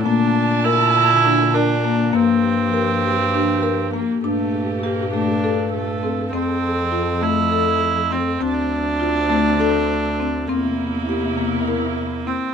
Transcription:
<<
  \new Staff \with { instrumentName = "Marimba" } { \time 7/8 \key g \dorian \tempo 4 = 101 bes4 bes'4 d'8 bes'8 bes8 | bes4 bes'4 d'8 bes'8 bes8 | d'4 g'8 a8 a'4 c'8 | c'4 f'8 a8 a'4 c'8 |
c'4 f'8 a8 a'4 c'8 | c'4 g'8 bes8 bes'4 c'8 | }
  \new Staff \with { instrumentName = "Viola" } { \time 7/8 \key g \dorian d'4 e'4. d'4 | c'2. bes8 | a4 bes8 d'4 a4 | c'4. e'4. c'8 |
d'2.~ d'8 | bes2. c'8 | }
  \new Staff \with { instrumentName = "String section" } { \time 7/8 \key g \dorian << { <d a''>2.~ <d a''>8 | <f g'>2.~ <f g'>8 | <bes, g'>2.~ <bes, g'>8 | f2.~ f8 |
d2.~ d8 | <c e'>2.~ <c e'>8 | } \\ { bes2.~ bes8~ | bes2.~ bes8 | a'2.~ a'8~ | a'2.~ a'8 |
c'2.~ c'8 | bes2.~ bes8 | } >> }
  \new Staff \with { instrumentName = "Bass clarinet" } { \clef bass \time 7/8 \key g \dorian bes,2.~ bes,8 | g,2.~ g,8 | g,2.~ g,8 | f,2.~ f,8 |
d,2.~ d,8 | e,2.~ e,8 | }
>>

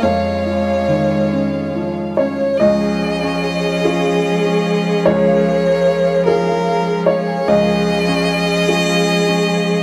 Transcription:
<<
  \new Staff \with { instrumentName = "Violin" } { \time 6/8 \key des \major \tempo 4. = 49 des''2~ des''16 r16 des''8 | ees''2. | des''4. bes'4 des''8 | ees''2. | }
  \new Staff \with { instrumentName = "Harp" } { \time 6/8 \key des \major r2. | des'16 aes'16 aes'16 des'16 aes'16 aes'16 des'16 aes'16 aes'16 des'16 aes'16 des''16 | bes'16 f''16 f''16 bes'16 f''16 f''16 bes'16 f''16 f''16 bes'16 f''16 aes''16 | des'16 aes'16 aes'16 des'16 aes'16 aes'16 des'16 aes'16 aes'16 des'16 aes'16 des''16 | }
  \new Staff \with { instrumentName = "Viola" } { \time 6/8 \key des \major r2. | aes'2.~ | aes'2. | aes'2. | }
  \new Staff \with { instrumentName = "String section" } { \time 6/8 \key des \major << { f''2. | des''2. | bes'2. | aes'2. | } \\ { <aes f'>2. | <aes f'>2.~ | <aes f'>2. | <aes f'>2. | } >> }
  \new Staff \with { instrumentName = "Upright piano" } { \time 6/8 \key des \major << { f''2~ f''8 des''8 | ees''2. | des''4. bes'4 des''8 | ees''2. | } \\ { <f, des'>8 f8 ees8 des'8 f8 des'8 | des,4. <f' aes'>4. | des,4. <f' aes'>4. | des,4. <f' aes'>4. | } >> }
  \new Staff \with { instrumentName = "Cello" } { \clef bass \time 6/8 \key des \major aes2~ aes8. r16 | f2.~ | f2. | f2. | }
>>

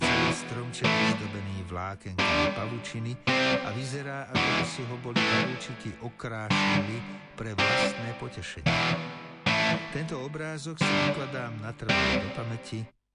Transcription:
\new Staff \with { instrumentName = "Distorted electric guitar" } { \clef bass \time 4/4 \key a \dorian \tempo 4 = 112 <e, b, e>8 r4 <a, e a>8 r2 | <g, d g>8 r4. <c g c'>8 r4. | <e, b, e>8 r4 <a, e a>8 r2 | <g, d g>8 r4. <c g c'>8 r4. |
<e, b, e>8 r4 <a, e a>8 r2 | <g, d g>8 r4. <c g c'>8 r4. | }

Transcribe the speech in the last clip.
celý stromček vyzdobený vlákenkami pavučiny a vyzerá, ako by si ho boli pavúčiky okrášlili pre vlastné potešenie. Tento obrázok si ukladám natrvalo do pamäti,